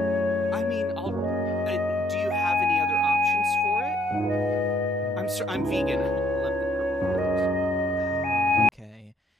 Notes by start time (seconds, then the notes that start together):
Already playing: F#2 A3 E4 G#4 C#5
1.06 F#2 A#3
1.12 F#4
1.16 G#4 C#5
1.22 D#5
2.31 G#5
3.80 F#5
4.11 G#2 D#4
4.18 F4 G#4
4.24 B4 D#5
5.54 C#2 D#4
5.61 E4 G#4
5.68 B4 C#5
7.01 F#2 C#4
7.08 F#4 G#4
7.15 A#4 D#5
8.24 G#5
8.57 A2 C#4
8.63 F#4